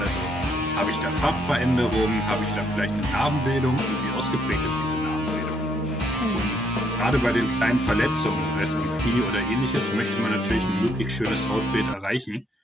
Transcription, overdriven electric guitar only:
X:1
M:4/4
L:1/8
Q:1/4=80
K:F
V:1 name="Overdriven electric guitar" clef=bass
F,, _E,2 F,,2 _A,,3 | F,,2 C,2 _E,4 | C, B,,2 C,2 _E,3 | C,2 G,2 ^F, C, C,2 |]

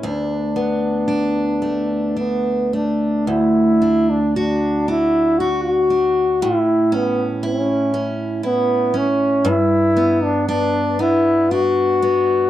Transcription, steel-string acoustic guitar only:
X:1
M:3/4
L:1/8
Q:1/4=58
K:D
V:1 name="Steel-string acoustic guitar"
[D,,D] B, D A, D A, | D,, D F D F D | A,, C E C E C | G,, B, D B, D B, |]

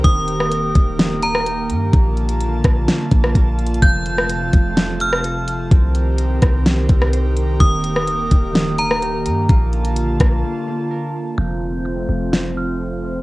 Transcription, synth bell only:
X:1
M:4/4
L:1/8
Q:1/4=127
K:Eblyd
V:1 name="Synth bell"
e'4- e' b z2 | z8 | g'4- g' f' z2 | z8 |
e'4- e' b z2 | z8 | g'4- g' f' z2 |]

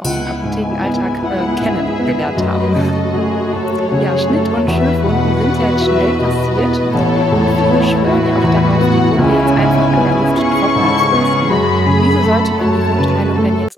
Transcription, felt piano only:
X:1
M:6/8
L:1/8
Q:3/8=53
K:C#m
V:1 name="Felt piano" clef=bass
C,, G,, B, E G,, B, | F,, C, A, F C, A, | E,, B,, B, F B,, B, | A,,, E,, B, E E,, B, |
C,, G,, B, E G,, B, | F,, C, A, F C, A, |]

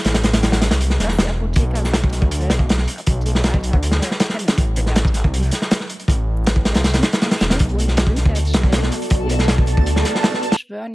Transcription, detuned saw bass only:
X:1
M:4/4
L:1/16
Q:1/4=159
K:Bphr
V:1 name="Detuned saw bass" clef=bass
A,,,6- A,,, C,,3 E,,,2 E,,,4 | B,,,6- B,,, D,,3 B,,,4 z2 | B,,,6- B,,, D,,3 z6 | A,,,6- A,,, C,,3 z6 |
A,,,6- A,,, C,,3 z4 E,,,2 | B,,,6- B,,, D,,3 B,,,4 z2 | B,,,6- B,,, D,,3 z6 |]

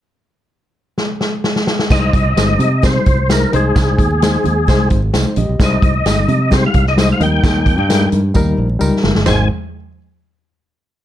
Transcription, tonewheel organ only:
X:1
M:4/4
L:1/16
Q:1/4=131
K:Ab
V:1 name="Tonewheel organ"
z16 | e8 c4 B2 A2- | A8- A2 z6 | e8 c f2 e e f g2- |
g6 z8 z2 | a2 z12 z2 |]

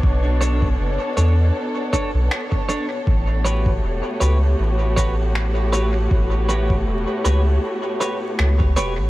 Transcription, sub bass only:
X:1
M:4/4
L:1/16
Q:"Swing 16ths" 1/4=79
K:Amix
V:1 name="Sub bass" clef=bass
B,,,4 F,,, z E,,2 z3 B,,, z4 | A,,,4 E,,, z C,,2 A,,,8 | A,,,4 E,,, z C,,2 z4 C,,2 E,,, A,,, |]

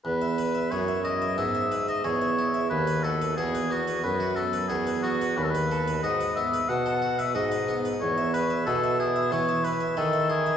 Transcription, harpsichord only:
X:1
M:4/4
L:1/16
Q:1/4=91
K:E
V:1 name="Harpsichord"
z e B e G e E e B, e B e G e E e | z B F B F B B, B z F B, B F B B, B | z B A B F B B, B z A F B F B B, B | z e B e G e E e B, e B e G e E e |]
V:2 name="Harpsichord" clef=bass
E,,4 F,,4 G,,4 E,,4 | D,,4 E,,4 F,,4 E,,4 | D,,4 G,,2 z2 B,,4 G,,4 | E,,4 B,,4 E,4 D,4 |]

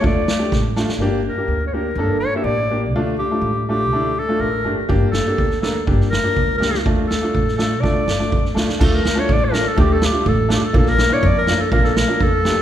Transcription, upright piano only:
X:1
M:2/4
L:1/16
Q:1/4=123
K:Dm
V:1 name="Upright piano"
[A,DF]2 z [A,DG] z2 [A,DF] z | [B,DG]2 z [B,DG] z2 [B,DG] z | [B,DA]2 z [B,DG] z2 [B,DG] z | [A,DF]2 z [A,DF] z2 [A,DF] z |
[A,DE]2 z [A,DF] z2 [A,DG] z | [B,DG]2 z [B,DG] z2 [B,DB] z | [B,DG]2 z [B,DF] z2 [B,DG] z | [A,DF]2 z [A,DF] z2 [A,DF] z |
[A,DF]2 z [A,DF] z2 [A,DF] z | [A,DF]2 z [A,DF] z2 [A,DF] z | [A,DG]2 z [A,DF] z2 [A,DF] z | [B,DF]2 z [B,DE] z2 [B,DF] z |
[B,DF]2 z [B,DF] z2 [B,DG] z |]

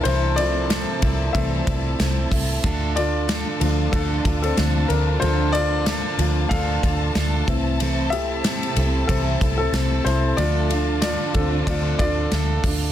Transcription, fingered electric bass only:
X:1
M:4/4
L:1/16
Q:"Swing 16ths" 1/4=93
K:Dm
V:1 name="Fingered electric bass" clef=bass
C,,4- C,, z C,,2 C,,2 C,,2 C,,2 C,,2 | D,,4- D,, z D,,2 D,,2 D,,2 D,,2 D,,2 | D,,4- D,, z D,,2 D,,2 D,,2 D,,2 C,,2- | C,,4- C,, z C,,2 C,,2 C,,2 C,,2 C,,2 |
D,,4- D,, z D,,2 D,,2 D,,2 D,,2 D,,2 |]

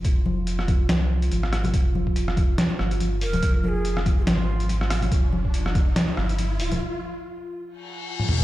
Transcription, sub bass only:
X:1
M:4/4
L:1/8
Q:"Swing 16ths" 1/4=142
K:Fm
V:1 name="Sub bass" clef=bass
F,,,4 C,,2 A,,,2 | F,,,4 z G,,,3 | F,,,4 A,,,4 | F,,,4 z G,,,3 |
z8 |]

